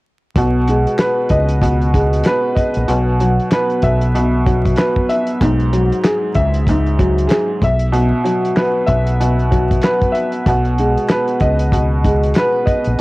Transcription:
0.36 B1 B2, kick, closed hi-hat
0.68 G#3, closed hi-hat
0.87 closed hi-hat
0.99 B4, snare, clap, closed hi-hat
1.29 C#2 D#5, kick, closed hi-hat
1.49 closed hi-hat
1.62 B2, kick, closed hi-hat
1.81 closed hi-hat
1.94 G#3, kick, closed hi-hat
2.13 closed hi-hat
2.24 B4, snare, clap, closed hi-hat
2.55 D#5, kick, closed hi-hat
2.74 A#1, closed hi-hat
2.88 B1 B2, closed hi-hat
3.20 F#3, closed hi-hat
3.40 closed hi-hat
3.51 B4, snare, clap, closed hi-hat
3.70 closed hi-hat
3.82 B1 E5, kick, closed hi-hat
4.01 closed hi-hat
4.15 B2, closed hi-hat
4.46 F#3, kick, closed hi-hat
4.66 kick, closed hi-hat
4.76 B4, snare, clap, closed hi-hat
4.96 kick
5.09 E5, closed hi-hat
5.27 closed hi-hat
5.41 B1 G#2, kick, closed hi-hat
5.60 closed hi-hat
5.73 F#3, closed hi-hat
5.92 closed hi-hat
6.04 G#4, snare, clap, closed hi-hat
6.35 C#2 E5, kick, closed hi-hat
6.54 closed hi-hat
6.67 G#2, kick, closed hi-hat
6.86 closed hi-hat
6.99 F#3, kick, closed hi-hat
7.18 closed hi-hat
7.27 G#4, snare, clap, closed hi-hat
7.62 B1 E5, kick, closed hi-hat
7.79 closed hi-hat
7.92 B2, closed hi-hat
8.24 F#3, closed hi-hat
8.45 closed hi-hat
8.57 B4, snare, clap, closed hi-hat
8.86 B1 E5, kick, closed hi-hat
9.07 closed hi-hat
9.20 B2, closed hi-hat
9.39 closed hi-hat
9.51 F#3, kick, closed hi-hat
9.71 kick, closed hi-hat
9.82 B4, snare, clap, closed hi-hat
10.02 kick, closed hi-hat
10.12 E5, closed hi-hat
10.32 closed hi-hat
10.46 B1 B2, kick, closed hi-hat
10.65 closed hi-hat
10.78 G#3, closed hi-hat
10.97 closed hi-hat
11.09 B4, snare, clap, closed hi-hat
11.28 closed hi-hat
11.40 C#2 D#5, kick, closed hi-hat
11.59 closed hi-hat
11.72 B2, kick, closed hi-hat
12.04 G#3, kick, closed hi-hat
12.23 closed hi-hat
12.34 B4, snare, clap, closed hi-hat
12.66 D#5, kick, closed hi-hat
12.84 A#1, closed hi-hat

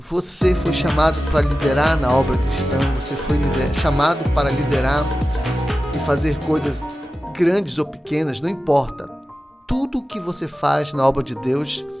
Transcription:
0.41 C#2 C#3 C#4 E4 G#4 B4 D#5, kick, closed hi-hat, shaker
0.55 closed hi-hat
0.65 C#2 C#3 C#4 E4 B4 D#5, open hi-hat, shaker
0.79 C#2 C#3 C#4 E4 B4 D#5, closed hi-hat, shaker
0.89 kick, clap, closed hi-hat, shaker
0.94 C#5 B5
1.03 closed hi-hat
1.13 open hi-hat, shaker
1.17 F#5
1.27 cross-stick, closed hi-hat, shaker
1.37 kick, closed hi-hat, shaker
1.51 cross-stick, closed hi-hat
1.61 C#2 C#3 C#4 E4 B4 D#5, clap, open hi-hat, shaker
1.75 closed hi-hat, shaker
1.85 kick, clap, closed hi-hat, shaker
1.99 closed hi-hat
2.09 F#1 F#3 E4 G#4 A#4 F#5, open hi-hat, shaker
2.23 closed hi-hat, shaker
2.33 F#1 F#3 E4 G#4 A#4 F#5, kick, closed hi-hat, shaker
2.47 closed hi-hat
2.57 F#1 F#3 E4 G#4 A#4 F#5, open hi-hat, shaker
2.71 F#1 F#3 E4 G#4 A#4 F#5, closed hi-hat, shaker
2.81 kick, clap, closed hi-hat, shaker
2.95 A#5, closed hi-hat
3.05 open hi-hat, shaker
3.19 cross-stick, closed hi-hat, shaker
3.29 F#1 F#3 E4 G#4 A#4 G#5, kick, closed hi-hat, shaker
3.43 cross-stick, closed hi-hat
3.53 clap, open hi-hat, shaker
3.67 kick, closed hi-hat, shaker
3.77 F#1 E4 G#4 A#4 F#5, kick, clap, closed hi-hat, shaker
3.91 closed hi-hat
4.01 open hi-hat, shaker
4.15 closed hi-hat, shaker
4.25 B1 B2 D#4 A#4 B4 F#5, kick, closed hi-hat, shaker
4.39 closed hi-hat
4.49 B1 B2 D#4 A#4 B4 F#5, open hi-hat, shaker
4.63 B1 B2 D#4 A#4 B4 F#5, closed hi-hat, shaker
4.73 kick, clap, closed hi-hat, shaker
4.87 closed hi-hat
4.97 open hi-hat, shaker
5.11 cross-stick, closed hi-hat, shaker
5.21 kick, closed hi-hat, shaker
5.35 cross-stick, closed hi-hat
5.45 B1 B2 D#4 A#4 B4 F#5, clap, open hi-hat, shaker
5.59 closed hi-hat, shaker
5.69 G#4, kick, clap, closed hi-hat, shaker
5.83 G#4, closed hi-hat
5.93 E2 E3 E4 G#4 D#5 F#5, open hi-hat, shaker
6.07 closed hi-hat, shaker
6.17 E2 E3 E4 G#4 D#5 F#5, kick, closed hi-hat, shaker
6.31 closed hi-hat
6.41 E2 E3 E4 G#4 D#5 F#5, open hi-hat, shaker
6.55 E2 E3 E4 F#4 G#4 D#5 F#5, closed hi-hat, shaker
6.65 kick, clap, closed hi-hat, shaker
6.79 closed hi-hat
6.89 open hi-hat, shaker
7.03 cross-stick, closed hi-hat, shaker
7.13 E2 E3 E4 G#4 D#5 G#5, kick, closed hi-hat, shaker
7.27 cross-stick, closed hi-hat
7.37 clap, open hi-hat, shaker
7.51 E4, kick, closed hi-hat, shaker
7.61 E2 E3 E4 G#4 D#5 F#5, kick, clap, closed hi-hat, shaker
7.75 closed hi-hat
7.85 open hi-hat, shaker
7.99 closed hi-hat, shaker

